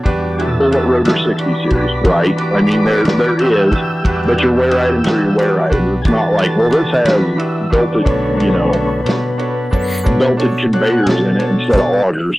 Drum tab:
RD |xxxxxxxxxxxx|xxxxxxxxxxxx|xxxxxxxxxxxx|
SD |---o-----o--|---o-----o--|---o-----o-o|
BD |o----oo----o|o----oo----o|o----oo----o|